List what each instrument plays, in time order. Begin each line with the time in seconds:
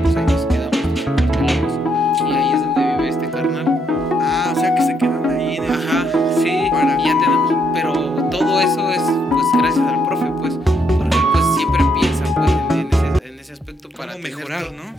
Already playing: picked electric bass E2, flute E5
0.05 synth arpeggio sound E4, kick, closed hi-hat
0.16 picked electric bass E3, tine electric piano A3 C#4 E4 A4
0.27 synth arpeggio sound C#4, flute C#5, kick, snare, closed hi-hat
0.50 synth arpeggio sound B3, flute D#5, kick, closed hi-hat
0.72 tine electric piano A3 C#4 E4 A4, synth arpeggio sound C#4, flute E5, snare, closed hi-hat
0.84 picked electric bass E2
0.95 snare, closed hi-hat
1.07 picked electric bass C#3
1.17 picked electric bass C#2, synth arpeggio sound B3, kick, high tom
1.29 tine electric piano A3 C#4 E4 A4
1.33 mid tom
1.40 picked electric bass D#2, synth arpeggio sound C#4, flute F#5
1.48 snare
1.52 flute E5
1.63 tine electric piano E3 B3 D#4 F#4 G#4, synth arpeggio sound E4
1.86 synth arpeggio sound E4, flute G#5
2.19 tine electric piano E3 B3 D#4 F#4 G#4
2.30 synth arpeggio sound C#4, flute G#5
2.53 synth arpeggio sound D#4
2.75 tine electric piano E3 B3 D#4 F#4 G#4, synth arpeggio sound C#4, flute F#5
2.98 synth arpeggio sound E4, flute E5
3.33 tine electric piano D#3 E3 B3 F#4 B4
3.44 synth arpeggio sound E4
3.66 synth arpeggio sound C#4, flute F#5
3.76 flute E5
3.89 tine electric piano E3 B3 D#4 F#4 G#4, synth arpeggio sound D#4
4.11 synth arpeggio sound F#4, flute G#5
4.45 tine electric piano E3 B3 D#4 F#4 B4
4.55 synth arpeggio sound E4, flute F#5
4.79 synth arpeggio sound C#4
5.00 tine electric piano E3 B3 D#4 F#4 G#4, synth arpeggio sound B3, flute E5
5.23 synth arpeggio sound C#4, flute D#5
5.58 tine electric piano E3 B3 D#4 F#4 G#4
5.69 synth arpeggio sound B3
5.92 synth arpeggio sound C#4, flute E5
6.04 flute D#5
6.14 tine electric piano E3 B3 D#4 F#4 G#4, synth arpeggio sound E4
6.37 synth arpeggio sound E4, flute E5
6.48 flute F#5
6.59 flute G#5
6.72 tine electric piano E3 B3 D#4 F#4 G#4
6.82 synth arpeggio sound C#4
7.05 synth arpeggio sound D#4, flute B5
7.27 tine electric piano E3 B3 D#4 F#4 G#4, synth arpeggio sound C#4
7.50 synth arpeggio sound E4, flute G#5
7.83 tine electric piano E3 B3 D#4 F#4 G#4
7.95 synth arpeggio sound E4
8.18 synth arpeggio sound C#4, flute F#5
8.30 flute E5
8.40 tine electric piano E3 B3 D#4 F#4 B4, synth arpeggio sound D#4, flute G#5
8.63 synth arpeggio sound F#4
8.76 flute G#5
8.96 tine electric piano E3 B3 D#4 F#4 G#4
9.08 synth arpeggio sound E4, flute A5
9.31 synth arpeggio sound C#4, flute B5
9.53 tine electric piano E3 B3 D#4 F#4 G#4, synth arpeggio sound B3
9.76 synth arpeggio sound C#4, flute G#5
10.10 tine electric piano E3 B3 D#4 F#4 G#4
10.21 synth arpeggio sound B3
10.44 synth arpeggio sound C#4
10.66 picked electric bass E2, tine electric piano G#3 A3 C#4 F#4, synth arpeggio sound F#4, flute A5, kick, closed hi-hat
10.89 synth arpeggio sound F#4, kick, closed hi-hat
11.01 picked electric bass D#2
11.11 flute C#6, snare, closed hi-hat
11.23 tine electric piano A3 C#4 F#4 G#4
11.34 picked electric bass E3, synth arpeggio sound C#4, kick, closed hi-hat
11.57 synth arpeggio sound D#4, flute B5, closed hi-hat
11.68 picked electric bass C#2
11.79 tine electric piano A3 C#4 F#4 G#4, synth arpeggio sound C#4, kick, closed hi-hat
12.02 picked electric bass D#2, synth arpeggio sound F#4, flute A5, snare, closed hi-hat
12.25 flute G#5, closed hi-hat
12.36 picked electric bass D#3, tine electric piano A3 C#4 F#4 G#4
12.47 synth arpeggio sound F#4, kick, snare, closed hi-hat
12.70 picked electric bass E3, synth arpeggio sound C#4, closed hi-hat
12.92 picked electric bass D#2, tine electric piano A3 C#4 F#4 G#4, synth arpeggio sound E4, kick, closed hi-hat
13.15 synth arpeggio sound F#4, kick, closed hi-hat